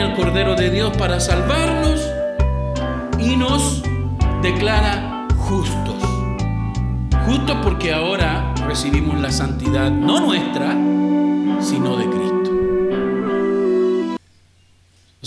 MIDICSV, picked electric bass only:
0, 0, Header, 1, 2, 480
1, 0, Start_track
1, 0, Key_signature, 1, "major"
1, 0, Tempo, 725514
1, 863, Time_signature, 4, 2, 24, 8
1, 9374, End_track
2, 0, Start_track
2, 0, Title_t, "Picked electric bass"
2, 0, Program_c, 0, 34
2, 150, Note_on_c, 0, 35, 81
2, 339, Note_off_c, 0, 35, 0
2, 388, Note_on_c, 0, 33, 86
2, 578, Note_off_c, 0, 33, 0
2, 626, Note_on_c, 0, 35, 86
2, 816, Note_off_c, 0, 35, 0
2, 866, Note_on_c, 0, 36, 94
2, 1438, Note_off_c, 0, 36, 0
2, 1583, Note_on_c, 0, 36, 79
2, 1967, Note_off_c, 0, 36, 0
2, 2072, Note_on_c, 0, 40, 85
2, 2261, Note_off_c, 0, 40, 0
2, 2307, Note_on_c, 0, 38, 91
2, 2498, Note_off_c, 0, 38, 0
2, 2549, Note_on_c, 0, 30, 84
2, 2739, Note_off_c, 0, 30, 0
2, 2786, Note_on_c, 0, 31, 92
2, 3359, Note_off_c, 0, 31, 0
2, 3508, Note_on_c, 0, 31, 92
2, 3891, Note_off_c, 0, 31, 0
2, 3992, Note_on_c, 0, 35, 77
2, 4181, Note_off_c, 0, 35, 0
2, 4234, Note_on_c, 0, 33, 79
2, 4423, Note_off_c, 0, 33, 0
2, 4475, Note_on_c, 0, 35, 76
2, 4663, Note_off_c, 0, 35, 0
2, 4707, Note_on_c, 0, 36, 92
2, 5280, Note_off_c, 0, 36, 0
2, 5430, Note_on_c, 0, 36, 76
2, 5812, Note_off_c, 0, 36, 0
2, 5907, Note_on_c, 0, 40, 83
2, 6099, Note_off_c, 0, 40, 0
2, 6154, Note_on_c, 0, 38, 86
2, 6343, Note_off_c, 0, 38, 0
2, 6399, Note_on_c, 0, 30, 84
2, 6585, Note_off_c, 0, 30, 0
2, 9374, End_track
0, 0, End_of_file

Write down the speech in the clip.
al Cordero de Dios para salvarnos y nos declara justos. Justos porque ahora recibimos la santidad no nuestra, sino de Cristo. O